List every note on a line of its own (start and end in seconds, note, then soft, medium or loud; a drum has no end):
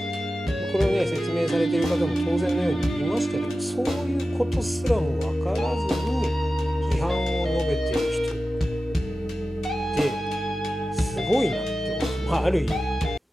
0.00 0.78 G2 medium
0.00 0.77 A#3 medium
0.00 0.77 D4 medium
0.00 0.77 G#4 medium
0.00 0.44 F5 medium
0.13 ride medium
0.47 0.81 C#5 medium
0.47 kick medium
0.47 ride medium
0.81 1.80 A2 medium
0.81 2.84 F3 medium
0.81 2.83 C4 medium
0.81 2.83 F4 medium
0.81 1.14 A#4 medium
0.81 kick loud
0.81 ride medium
1.15 1.49 G#4 medium
1.15 ride medium
1.48 3.49 D4 medium
1.48 ride medium
1.82 2.82 F2 medium
1.82 snare medium
1.82 ride medium
2.16 ride medium
2.49 ride medium
2.83 3.83 G2 medium
2.83 4.87 B3 medium
2.83 4.87 F4 medium
2.83 kick loud
2.83 ride medium
2.87 4.87 D4 medium
3.17 ride medium
3.50 ride medium
3.85 4.85 F2 medium
3.85 snare loud
3.85 ride medium
4.20 ride medium
4.52 kick medium
4.52 ride medium
4.86 5.87 D#2 medium
4.86 8.92 D#4 medium
4.86 8.92 A#4 medium
4.86 kick medium
4.86 ride medium
4.90 8.93 C4 medium
5.21 ride medium
5.55 7.06 A#5 medium
5.55 ride medium
5.89 6.89 D2 medium
5.89 snare loud
5.89 ride medium
6.24 ride medium
6.58 ride medium
6.91 7.91 C2 medium
6.91 kick loud
6.91 ride medium
7.10 7.43 F5 medium
7.26 ride medium
7.46 7.94 D#5 medium
7.59 ride medium
7.93 8.92 A#1 medium
7.93 8.26 A#4 loud
7.93 snare loud
7.93 ride medium
8.28 ride medium
8.61 kick medium
8.61 ride medium
8.94 9.94 F1 medium
8.94 12.99 G3 medium
8.94 12.98 D#4 medium
8.94 12.99 A4 medium
8.94 kick loud
8.94 ride medium
9.29 ride medium
9.63 11.13 G#5 medium
9.63 ride medium
9.97 10.96 G1 loud
9.97 snare loud
9.97 ride medium
10.31 ride medium
10.64 ride medium
10.98 11.98 A1 medium
10.98 kick loud
10.98 ride medium
11.18 11.50 F5 medium
11.33 ride medium
11.53 12.01 D#5 medium
11.66 ride medium
12.00 13.00 C2 medium
12.00 12.34 A4 medium
12.00 snare loud
12.00 ride medium
12.34 ride medium
12.68 13.03 G#5 loud
12.68 kick medium
12.68 snare soft
12.68 ride medium
13.01 13.18 A#1 medium
13.01 13.18 D4 medium
13.01 13.18 G#4 medium
13.01 13.18 A#4 medium
13.01 kick loud
13.01 ride medium
13.05 13.18 F5 loud